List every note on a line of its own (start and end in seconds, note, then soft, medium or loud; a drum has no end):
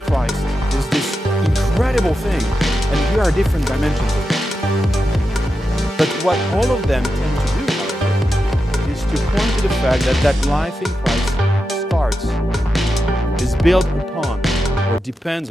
0.00 10.18 G3 medium
0.00 10.18 G4 medium
0.00 10.18 A4 medium
0.00 10.18 A#4 medium
0.08 0.17 G1 loud
0.08 3.45 G5 medium
0.08 kick loud
0.19 0.60 G1 medium
0.29 cross-stick medium
0.29 closed hi-hat medium
0.61 0.81 G1 loud
0.71 open hi-hat medium
0.92 snare loud
1.04 closed hi-hat soft
1.13 cross-stick soft
1.13 closed hi-hat medium
1.25 1.65 G2 loud
1.25 1.37 G4 medium
1.25 1.36 D5 medium
1.25 1.36 G5 loud
1.46 kick loud
1.56 1.69 G4 medium
1.56 1.69 D5 medium
1.56 1.69 G5 medium
1.56 open hi-hat loud
1.67 2.50 A1 loud
1.77 kick loud
1.98 cross-stick medium
1.98 closed hi-hat medium
2.09 kick medium
2.40 open hi-hat medium
2.52 2.60 F1 medium
2.61 2.81 F1 loud
2.61 snare loud
2.73 cross-stick medium
2.73 closed hi-hat soft
2.82 3.02 G1 loud
2.82 closed hi-hat medium
2.94 3.14 G4 medium
2.94 3.14 D5 medium
2.94 3.14 G5 loud
2.94 snare soft
3.03 3.44 A1 loud
3.15 kick medium
3.15 cross-stick medium
3.25 open hi-hat medium
3.46 3.55 G1 loud
3.46 6.83 D5 medium
3.46 kick loud
3.57 3.98 G1 medium
3.67 cross-stick medium
3.67 closed hi-hat medium
3.99 4.19 G1 medium
4.09 open hi-hat medium
4.30 snare loud
4.42 closed hi-hat soft
4.51 cross-stick medium
4.51 closed hi-hat medium
4.63 5.03 G2 loud
4.63 4.75 G4 loud
4.63 4.75 D5 medium
4.63 4.75 G5 loud
4.84 kick loud
4.94 5.07 G4 medium
4.94 5.07 D5 medium
4.94 5.07 G5 medium
4.94 open hi-hat medium
5.05 5.88 A1 loud
5.15 kick loud
5.36 cross-stick medium
5.36 closed hi-hat medium
5.47 kick medium
5.78 open hi-hat medium
5.99 snare loud
6.11 cross-stick medium
6.11 closed hi-hat soft
6.20 closed hi-hat medium
6.32 6.72 G2 loud
6.32 6.44 G4 medium
6.32 6.44 D5 medium
6.32 6.44 G5 loud
6.32 snare soft
6.53 kick medium
6.53 cross-stick medium
6.63 6.76 G4 medium
6.63 6.76 D5 medium
6.63 6.76 G5 medium
6.63 open hi-hat loud
6.84 6.93 G1 loud
6.84 10.21 C5 medium
6.84 kick loud
6.95 7.36 G1 loud
7.05 cross-stick medium
7.05 closed hi-hat medium
7.37 7.57 G1 loud
7.47 open hi-hat medium
7.68 snare loud
7.80 closed hi-hat soft
7.89 cross-stick medium
7.89 closed hi-hat medium
8.01 8.41 G2 loud
8.01 8.13 G4 loud
8.01 8.13 D5 medium
8.01 8.13 G5 loud
8.22 kick loud
8.32 8.45 G4 medium
8.32 8.45 D5 medium
8.32 8.45 G5 medium
8.32 open hi-hat loud
8.43 9.26 A1 loud
8.53 kick loud
8.74 cross-stick medium
8.74 closed hi-hat medium
8.85 kick medium
9.16 open hi-hat medium
9.28 9.68 G1 medium
9.37 snare loud
9.49 cross-stick medium
9.49 closed hi-hat soft
9.58 closed hi-hat medium
9.70 10.10 A#1 loud
9.70 9.82 G4 loud
9.70 9.82 D5 medium
9.70 9.82 G5 loud
9.70 snare soft
9.91 kick medium
9.91 snare medium
10.01 snare medium
10.01 open hi-hat loud
10.12 10.20 D2 loud
10.12 snare medium
10.22 10.41 G1 loud
10.22 14.98 G3 medium
10.22 14.98 A#3 medium
10.22 14.98 G4 medium
10.22 14.98 D5 medium
10.22 14.98 A5 medium
10.22 kick loud
10.22 crash loud
10.33 14.98 D5 medium
10.43 10.63 G1 loud
10.43 cross-stick medium
10.43 closed hi-hat medium
10.85 kick medium
10.85 cross-stick medium
10.85 open hi-hat medium
11.06 11.37 F1 loud
11.06 snare loud
11.18 closed hi-hat soft
11.27 cross-stick medium
11.27 closed hi-hat medium
11.39 11.58 G2 loud
11.39 11.51 G4 loud
11.39 11.51 D5 medium
11.39 11.51 G5 loud
11.39 cross-stick medium
11.70 11.83 G4 medium
11.70 11.83 D5 medium
11.70 11.83 G5 medium
11.70 open hi-hat loud
11.91 kick loud
12.12 cross-stick medium
12.12 closed hi-hat medium
12.23 12.64 A1 loud
12.54 kick medium
12.54 cross-stick medium
12.54 open hi-hat medium
12.66 13.06 A1 medium
12.75 snare loud
12.87 closed hi-hat soft
12.97 closed hi-hat medium
13.08 13.48 A#1 loud
13.08 13.20 G4 loud
13.08 13.20 D5 medium
13.08 13.20 G5 loud
13.08 cross-stick medium
13.39 kick medium
13.39 open hi-hat loud
13.50 13.58 D2 loud
13.60 13.79 G1 loud
13.60 kick loud
13.81 14.01 G1 loud
13.81 cross-stick medium
13.81 closed hi-hat medium
14.08 14.98 C6 medium
14.23 kick medium
14.23 cross-stick medium
14.23 open hi-hat medium
14.44 14.75 F1 loud
14.44 snare loud
14.56 closed hi-hat soft
14.65 cross-stick medium
14.65 closed hi-hat medium
14.77 14.96 G2 loud
14.77 14.89 G4 loud
14.77 14.89 D5 medium
14.77 14.89 G5 loud
14.77 cross-stick medium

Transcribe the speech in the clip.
Christ is this incredible thing, and here are different dimensions of it. But what all of them tend to do, however, is to point to the fact that that life in Christ starts, is built upon, or depends